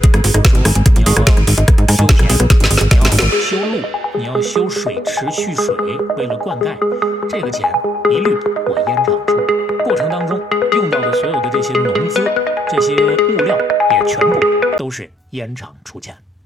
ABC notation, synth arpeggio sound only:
X:1
M:4/4
L:1/16
Q:1/4=146
K:G#m
V:1 name="Synth arpeggio sound"
G z G d B d g g G z G B G z G d | B d g g G z G B G z G G d z =G A | G z G d B d g g G z G B G z G d | B d g g G z G B G z G d B d g g |
G z G B G z G d B d g g G z G B | G z G d B d g g G z G B G z G d | B d g g G z G B G z B d B d g g | G z G B G z B d B d g g G z G B |
G z B d B d g g G z G B G z B d |]